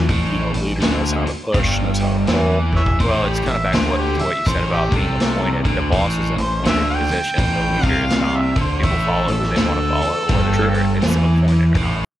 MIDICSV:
0, 0, Header, 1, 7, 480
1, 0, Start_track
1, 0, Tempo, 728155
1, 61, Time_signature, 4, 2, 24, 8
1, 7942, End_track
2, 0, Start_track
2, 0, Title_t, "Harmonica"
2, 0, Program_c, 0, 22
2, 1818, Note_on_c, 0, 71, 68
2, 1818, Note_on_c, 0, 73, 68
2, 1818, Note_on_c, 0, 76, 97
2, 1859, Note_off_c, 0, 71, 0
2, 1862, Note_off_c, 0, 73, 0
2, 1976, Note_off_c, 0, 76, 0
2, 1979, Note_on_c, 0, 72, 90
2, 2145, Note_on_c, 0, 67, 86
2, 2155, Note_off_c, 0, 72, 0
2, 2306, Note_on_c, 0, 76, 101
2, 2316, Note_off_c, 0, 67, 0
2, 2460, Note_off_c, 0, 76, 0
2, 2469, Note_on_c, 0, 72, 75
2, 2629, Note_on_c, 0, 67, 84
2, 2638, Note_off_c, 0, 72, 0
2, 2793, Note_on_c, 0, 76, 91
2, 2803, Note_off_c, 0, 67, 0
2, 2944, Note_off_c, 0, 76, 0
2, 2951, Note_on_c, 0, 72, 91
2, 3103, Note_off_c, 0, 72, 0
2, 3111, Note_on_c, 0, 67, 85
2, 3273, Note_on_c, 0, 69, 97
2, 3283, Note_off_c, 0, 67, 0
2, 3735, Note_off_c, 0, 69, 0
2, 4232, Note_on_c, 0, 72, 94
2, 4384, Note_off_c, 0, 72, 0
2, 4391, Note_on_c, 0, 76, 93
2, 4544, Note_off_c, 0, 76, 0
2, 4548, Note_on_c, 0, 79, 105
2, 5168, Note_off_c, 0, 79, 0
2, 5168, Note_on_c, 0, 77, 105
2, 5509, Note_on_c, 0, 76, 79
2, 5519, Note_off_c, 0, 77, 0
2, 5663, Note_off_c, 0, 76, 0
2, 5674, Note_on_c, 0, 72, 86
2, 5833, Note_on_c, 0, 76, 94
2, 5843, Note_off_c, 0, 72, 0
2, 5990, Note_on_c, 0, 69, 88
2, 6000, Note_off_c, 0, 76, 0
2, 6143, Note_off_c, 0, 69, 0
2, 6146, Note_on_c, 0, 69, 121
2, 7559, Note_off_c, 0, 69, 0
2, 7942, End_track
3, 0, Start_track
3, 0, Title_t, "Overdriven electric guitar"
3, 0, Program_c, 1, 29
3, 60, Note_on_c, 1, 45, 99
3, 347, Note_off_c, 1, 45, 0
3, 354, Note_on_c, 1, 45, 69
3, 503, Note_off_c, 1, 45, 0
3, 538, Note_on_c, 1, 50, 98
3, 830, Note_off_c, 1, 50, 0
3, 1013, Note_on_c, 1, 43, 95
3, 1493, Note_off_c, 1, 43, 0
3, 1495, Note_on_c, 1, 52, 98
3, 1971, Note_off_c, 1, 52, 0
3, 1974, Note_on_c, 1, 45, 99
3, 2268, Note_off_c, 1, 45, 0
3, 2278, Note_on_c, 1, 45, 67
3, 2425, Note_off_c, 1, 45, 0
3, 2460, Note_on_c, 1, 50, 103
3, 2752, Note_off_c, 1, 50, 0
3, 2945, Note_on_c, 1, 45, 95
3, 3235, Note_off_c, 1, 45, 0
3, 3239, Note_on_c, 1, 48, 91
3, 3712, Note_off_c, 1, 48, 0
3, 3722, Note_on_c, 1, 50, 86
3, 3899, Note_off_c, 1, 50, 0
3, 3905, Note_on_c, 1, 45, 101
3, 4189, Note_off_c, 1, 45, 0
3, 4197, Note_on_c, 1, 45, 63
3, 4346, Note_off_c, 1, 45, 0
3, 4382, Note_on_c, 1, 50, 100
3, 4674, Note_off_c, 1, 50, 0
3, 4861, Note_on_c, 1, 45, 99
3, 5153, Note_off_c, 1, 45, 0
3, 5163, Note_on_c, 1, 48, 94
3, 5635, Note_off_c, 1, 48, 0
3, 5644, Note_on_c, 1, 50, 92
3, 5820, Note_off_c, 1, 50, 0
3, 5826, Note_on_c, 1, 45, 104
3, 6116, Note_off_c, 1, 45, 0
3, 6126, Note_on_c, 1, 45, 67
3, 6270, Note_off_c, 1, 45, 0
3, 6303, Note_on_c, 1, 50, 97
3, 6594, Note_off_c, 1, 50, 0
3, 6782, Note_on_c, 1, 43, 96
3, 7258, Note_off_c, 1, 43, 0
3, 7261, Note_on_c, 1, 52, 104
3, 7737, Note_off_c, 1, 52, 0
3, 7744, Note_on_c, 1, 45, 100
3, 7942, Note_off_c, 1, 45, 0
3, 7942, End_track
4, 0, Start_track
4, 0, Title_t, "Fingered electric bass"
4, 0, Program_c, 2, 33
4, 60, Note_on_c, 2, 33, 93
4, 338, Note_off_c, 2, 33, 0
4, 362, Note_on_c, 2, 33, 71
4, 530, Note_off_c, 2, 33, 0
4, 539, Note_on_c, 2, 38, 93
4, 818, Note_off_c, 2, 38, 0
4, 1017, Note_on_c, 2, 31, 81
4, 1474, Note_off_c, 2, 31, 0
4, 1505, Note_on_c, 2, 40, 88
4, 1958, Note_off_c, 2, 40, 0
4, 1979, Note_on_c, 2, 33, 89
4, 2259, Note_off_c, 2, 33, 0
4, 2281, Note_on_c, 2, 33, 76
4, 2450, Note_off_c, 2, 33, 0
4, 2461, Note_on_c, 2, 38, 87
4, 2740, Note_off_c, 2, 38, 0
4, 2943, Note_on_c, 2, 33, 89
4, 3221, Note_off_c, 2, 33, 0
4, 3243, Note_on_c, 2, 36, 90
4, 3697, Note_off_c, 2, 36, 0
4, 3725, Note_on_c, 2, 38, 88
4, 3893, Note_off_c, 2, 38, 0
4, 3906, Note_on_c, 2, 33, 93
4, 4183, Note_off_c, 2, 33, 0
4, 4206, Note_on_c, 2, 33, 81
4, 4373, Note_off_c, 2, 33, 0
4, 4388, Note_on_c, 2, 38, 85
4, 4665, Note_off_c, 2, 38, 0
4, 4867, Note_on_c, 2, 33, 89
4, 5144, Note_off_c, 2, 33, 0
4, 5163, Note_on_c, 2, 36, 90
4, 5617, Note_off_c, 2, 36, 0
4, 5644, Note_on_c, 2, 38, 89
4, 5813, Note_off_c, 2, 38, 0
4, 5824, Note_on_c, 2, 33, 90
4, 6103, Note_off_c, 2, 33, 0
4, 6128, Note_on_c, 2, 33, 76
4, 6295, Note_off_c, 2, 33, 0
4, 6305, Note_on_c, 2, 38, 93
4, 6583, Note_off_c, 2, 38, 0
4, 6787, Note_on_c, 2, 31, 88
4, 7240, Note_off_c, 2, 31, 0
4, 7267, Note_on_c, 2, 40, 83
4, 7720, Note_off_c, 2, 40, 0
4, 7746, Note_on_c, 2, 33, 89
4, 7942, Note_off_c, 2, 33, 0
4, 7942, End_track
5, 0, Start_track
5, 0, Title_t, "Muted fingered electric bass strokes"
5, 838, Note_on_c, 9, 29, 35
5, 904, Note_off_c, 9, 29, 0
5, 2765, Note_on_c, 9, 29, 38
5, 2831, Note_off_c, 9, 29, 0
5, 4686, Note_on_c, 9, 29, 37
5, 4752, Note_off_c, 9, 29, 0
5, 6607, Note_on_c, 9, 29, 34
5, 6673, Note_off_c, 9, 29, 0
5, 7942, End_track
6, 0, Start_track
6, 0, Title_t, "Muted overdriven electric guitar strokes"
6, 835, Note_on_c, 9, 29, 56
6, 901, Note_off_c, 9, 29, 0
6, 2762, Note_on_c, 9, 29, 54
6, 2828, Note_off_c, 9, 29, 0
6, 4679, Note_on_c, 9, 29, 55
6, 4745, Note_off_c, 9, 29, 0
6, 6606, Note_on_c, 9, 29, 55
6, 6672, Note_off_c, 9, 29, 0
6, 7942, End_track
7, 0, Start_track
7, 0, Title_t, "Drums"
7, 60, Note_on_c, 9, 36, 106
7, 60, Note_on_c, 9, 46, 66
7, 126, Note_off_c, 9, 36, 0
7, 126, Note_off_c, 9, 46, 0
7, 355, Note_on_c, 9, 46, 55
7, 421, Note_off_c, 9, 46, 0
7, 537, Note_on_c, 9, 46, 66
7, 543, Note_on_c, 9, 38, 108
7, 603, Note_off_c, 9, 46, 0
7, 609, Note_off_c, 9, 38, 0
7, 836, Note_on_c, 9, 46, 53
7, 902, Note_off_c, 9, 46, 0
7, 1016, Note_on_c, 9, 46, 66
7, 1018, Note_on_c, 9, 36, 99
7, 1082, Note_off_c, 9, 46, 0
7, 1084, Note_off_c, 9, 36, 0
7, 1314, Note_on_c, 9, 46, 50
7, 1380, Note_off_c, 9, 46, 0
7, 1497, Note_on_c, 9, 46, 67
7, 1503, Note_on_c, 9, 38, 112
7, 1563, Note_off_c, 9, 46, 0
7, 1569, Note_off_c, 9, 38, 0
7, 1797, Note_on_c, 9, 36, 55
7, 1863, Note_off_c, 9, 36, 0
7, 1887, Note_on_c, 9, 36, 76
7, 1953, Note_off_c, 9, 36, 0
7, 1977, Note_on_c, 9, 46, 62
7, 1978, Note_on_c, 9, 36, 99
7, 2043, Note_off_c, 9, 46, 0
7, 2044, Note_off_c, 9, 36, 0
7, 2279, Note_on_c, 9, 46, 49
7, 2345, Note_off_c, 9, 46, 0
7, 2457, Note_on_c, 9, 46, 63
7, 2462, Note_on_c, 9, 38, 109
7, 2523, Note_off_c, 9, 46, 0
7, 2528, Note_off_c, 9, 38, 0
7, 2763, Note_on_c, 9, 46, 50
7, 2829, Note_off_c, 9, 46, 0
7, 2944, Note_on_c, 9, 36, 98
7, 2947, Note_on_c, 9, 46, 61
7, 3010, Note_off_c, 9, 36, 0
7, 3013, Note_off_c, 9, 46, 0
7, 3244, Note_on_c, 9, 36, 99
7, 3248, Note_on_c, 9, 46, 49
7, 3310, Note_off_c, 9, 36, 0
7, 3314, Note_off_c, 9, 46, 0
7, 3428, Note_on_c, 9, 46, 67
7, 3433, Note_on_c, 9, 38, 105
7, 3494, Note_off_c, 9, 46, 0
7, 3499, Note_off_c, 9, 38, 0
7, 3725, Note_on_c, 9, 36, 93
7, 3728, Note_on_c, 9, 46, 47
7, 3791, Note_off_c, 9, 36, 0
7, 3794, Note_off_c, 9, 46, 0
7, 3906, Note_on_c, 9, 36, 97
7, 3908, Note_on_c, 9, 46, 71
7, 3972, Note_off_c, 9, 36, 0
7, 3974, Note_off_c, 9, 46, 0
7, 4206, Note_on_c, 9, 46, 53
7, 4272, Note_off_c, 9, 46, 0
7, 4385, Note_on_c, 9, 46, 68
7, 4390, Note_on_c, 9, 38, 107
7, 4451, Note_off_c, 9, 46, 0
7, 4456, Note_off_c, 9, 38, 0
7, 4685, Note_on_c, 9, 46, 55
7, 4751, Note_off_c, 9, 46, 0
7, 4866, Note_on_c, 9, 36, 97
7, 4868, Note_on_c, 9, 46, 69
7, 4932, Note_off_c, 9, 36, 0
7, 4934, Note_off_c, 9, 46, 0
7, 5164, Note_on_c, 9, 36, 98
7, 5165, Note_on_c, 9, 46, 48
7, 5230, Note_off_c, 9, 36, 0
7, 5231, Note_off_c, 9, 46, 0
7, 5341, Note_on_c, 9, 46, 69
7, 5346, Note_on_c, 9, 38, 110
7, 5407, Note_off_c, 9, 46, 0
7, 5412, Note_off_c, 9, 38, 0
7, 5642, Note_on_c, 9, 46, 49
7, 5644, Note_on_c, 9, 36, 101
7, 5708, Note_off_c, 9, 46, 0
7, 5710, Note_off_c, 9, 36, 0
7, 5821, Note_on_c, 9, 46, 68
7, 5824, Note_on_c, 9, 36, 101
7, 5887, Note_off_c, 9, 46, 0
7, 5890, Note_off_c, 9, 36, 0
7, 6117, Note_on_c, 9, 46, 53
7, 6183, Note_off_c, 9, 46, 0
7, 6214, Note_on_c, 9, 38, 29
7, 6280, Note_off_c, 9, 38, 0
7, 6300, Note_on_c, 9, 46, 58
7, 6305, Note_on_c, 9, 38, 104
7, 6366, Note_off_c, 9, 46, 0
7, 6371, Note_off_c, 9, 38, 0
7, 6604, Note_on_c, 9, 46, 48
7, 6670, Note_off_c, 9, 46, 0
7, 6781, Note_on_c, 9, 46, 62
7, 6785, Note_on_c, 9, 36, 96
7, 6847, Note_off_c, 9, 46, 0
7, 6851, Note_off_c, 9, 36, 0
7, 7081, Note_on_c, 9, 46, 45
7, 7147, Note_off_c, 9, 46, 0
7, 7262, Note_on_c, 9, 46, 63
7, 7268, Note_on_c, 9, 38, 114
7, 7328, Note_off_c, 9, 46, 0
7, 7334, Note_off_c, 9, 38, 0
7, 7565, Note_on_c, 9, 46, 45
7, 7631, Note_off_c, 9, 46, 0
7, 7746, Note_on_c, 9, 46, 63
7, 7747, Note_on_c, 9, 36, 97
7, 7811, Note_off_c, 9, 46, 0
7, 7812, Note_off_c, 9, 36, 0
7, 7942, End_track
0, 0, End_of_file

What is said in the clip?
You know, leader knows how to push, knows how to pull. Well, it's kind of back what to what you said about being appointed. The boss is an appointed position. The leader is not. People follow who they want to follow, whether they're it's appointed or not.